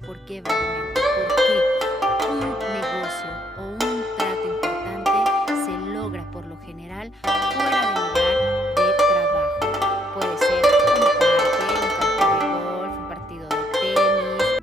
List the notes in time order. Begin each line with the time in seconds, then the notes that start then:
Already playing: G3 D4
0.45 A2
0.49 A4
0.96 D5
1.30 D5
1.37 C5
1.81 A4
2.02 G4
2.20 A2 A4
2.41 F3
2.61 A3
2.82 C4
3.03 F4
3.80 A4
4.20 A4
4.63 F4
5.06 G4
5.26 G4
5.48 D4
7.24 G3 G4
7.35 G4
7.42 G4
7.51 G4
7.60 G4
7.66 G4
7.72 G4
7.82 G4
7.96 A4
8.15 C5
8.77 D5
8.99 D5
9.62 A4
9.74 A4
9.82 G4
10.22 A4
10.41 C5
10.64 D5
10.69 D5
10.79 D5
10.87 D5
10.96 D5
11.02 D5
11.06 D5
11.21 C5
11.39 A4
11.45 A4
11.53 A4
11.61 A4
11.69 A4
11.75 A4
11.82 A4
11.90 A4
12.01 A4
12.18 G3 G4
12.40 D4
13.51 A4
13.74 C5
13.96 D5
14.23 C5
14.39 C5